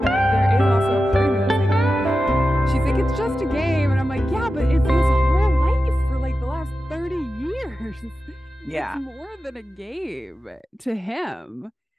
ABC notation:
X:1
M:4/4
L:1/8
Q:"Swing" 1/4=83
K:C
V:1 name="Pedal steel guitar"
g2 e2 d A B c- | c6 z2 | c8- | c8 |]
V:2 name="Ukulele"
[CGcd]2 [CGcd] [CGd] [DGBd]2 [DGBd] [DGd] | [CEG]2 [CEGB] [CEB] [CEG]2 [CEGB] [CEB] | [CEG]8- | [CEG]8 |]
V:3 name="Tine electric piano"
c2 G2 G C D E- | E6 z2 | E8- | E8 |]
V:4 name="Upright bass" clef=bass
G,,4 G,,4 | C,,4 G,,2 D,, C,, | C,,8- | C,,8 |]